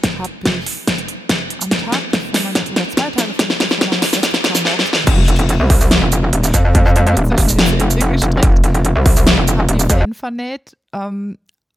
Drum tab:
CC |------------------------------------------------|------------------------------------------------|------------------------------------------------|x-----------------------------------------------|
HH |x-----x-----x-----o-----x--x--x-----x-----x-----|x-----x-----x-----o-----x--x--x-----x-----x-----|x-----x-----x-----o-----x--x--x-----------------|x-----x--x--x-----o-----x-----x-----x-----x-----|
SH |---------------------------------------------x--|------------------------------------------x-----|---------------------x-----------x--------------|---------------------x--------x--------x--x-----|
SD |o-----------o-----------o-----------o-----------|o-----o-----o-----o-----o-----o-----o-----o-----|o--o--o--o--o--o--o--o--o--o--o--o--o---o---o---|------------------------o-----------------------|
BD |o-----------o-----------o-----------o-----------|o-----------o-----------o-----------o-----------|o-----------o-----------o-----------------------|o-----------------o-----------------------o-----|

CC |------------------------------------------------|------------------------------------------------|
HH |x-----x--x--x-----o-----x-----x-----x-----x-----|x-----x--x--x-----o-----x-----x-----x-----x-----|
SH |---------------------x-----------x--------------|---------------------x--------x--------x--x-----|
SD |------------------------o-----------------------|------------------------o-----------------------|
BD |o-----------------o-----------------------------|o-----------------o-----------------------o-----|